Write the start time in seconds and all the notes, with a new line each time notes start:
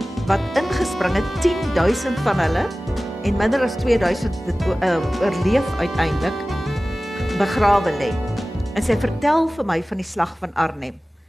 Already playing: G3 B3 C4 E4 A4 G5 B5 C6
0.01 snare, open hi-hat
0.17 A1, snare, closed hi-hat
0.28 A1 G3 B3 C4 D4 E4 D5 B5 C6, kick, closed hi-hat, tambourine
0.54 F#4, closed hi-hat, tambourine
0.71 A1 G3 B3 C4 D4 D#4 G4 B4, kick, closed hi-hat
0.79 E4, snare, clap, closed hi-hat, tambourine
1.08 G1 C4 D4 G4 B4, kick, closed hi-hat
1.25 G3 B3 C4 D4, closed hi-hat
1.35 E4, kick, closed hi-hat, tambourine
1.62 A1 C4 D4 G4 B4, kick, closed hi-hat, tambourine
1.79 A1, kick, closed hi-hat
1.89 C4, snare, clap, closed hi-hat, tambourine
2.17 D2 G4, closed hi-hat, tambourine
2.33 D2, closed hi-hat
2.44 G1 F#3 A3 B3 D4 A4 F#5 A5, kick, closed hi-hat, tambourine
2.70 closed hi-hat, tambourine
2.87 F#1 F#3 A3 B3 D4 F#4 A4, kick, closed hi-hat
2.97 snare, clap, closed hi-hat, tambourine
3.24 E1 B3 F#4 A4, kick, closed hi-hat
3.41 F#3 A3 B3 D4, closed hi-hat
3.52 closed hi-hat, tambourine
3.79 A1 B3 F#4 A4, kick, closed hi-hat, tambourine
3.95 A1, closed hi-hat
4.05 G1, snare, clap, closed hi-hat, tambourine
4.22 G1, kick
4.33 closed hi-hat, tambourine
4.49 E1, closed hi-hat
4.60 A1 G3 B3 C4 D4 E4 A4 D5 C6, kick, closed hi-hat
4.87 F#4, closed hi-hat
5.03 A1 G3 B3 C4 D4 G4 B4, kick, closed hi-hat
5.14 snare, clap, closed hi-hat
5.41 G1 C4 D4 G4 B4, kick, closed hi-hat
5.57 G3 B3 C4 D#4, closed hi-hat
5.65 E4, kick, closed hi-hat
5.95 A1 C4 D4 G4 B4, kick, closed hi-hat
6.11 A1, kick, closed hi-hat
6.21 snare, clap, closed hi-hat
6.48 D2 F#4 G4, closed hi-hat
6.66 D2 A4, closed hi-hat
6.76 G1 F#3 A3 B3 D4 A4 F#5 B5, kick, closed hi-hat
7.03 closed hi-hat
7.19 F#1 F#3 A3 B3 D4 F#4 A4, kick, closed hi-hat
7.30 snare, clap, closed hi-hat
7.57 E1 B3 F#4 A4, kick, snare, open hi-hat
7.74 F#3 A3 B3 D4, closed hi-hat
7.84 closed hi-hat
8.11 A1 B3 F#4 A4, kick, closed hi-hat
8.28 A1, closed hi-hat
8.38 G1, snare, clap, closed hi-hat
8.55 G1, kick
8.66 closed hi-hat
8.82 E1, closed hi-hat
8.92 A1 G3 A3 B3 C4 D4 G4 B4 C5 D5, kick, snare, clap